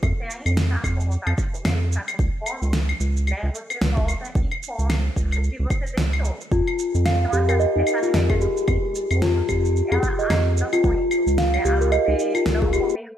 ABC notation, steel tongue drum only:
X:1
M:4/4
L:1/16
Q:"Swing 16ths" 1/4=111
K:Fm
V:1 name="Steel tongue drum"
z16 | z16 | z16 | F4 f z G B e E2 F z A G2- |
G2 z2 F z G3 A z e4 F | F4 f z G B e E2 F z A G2 |]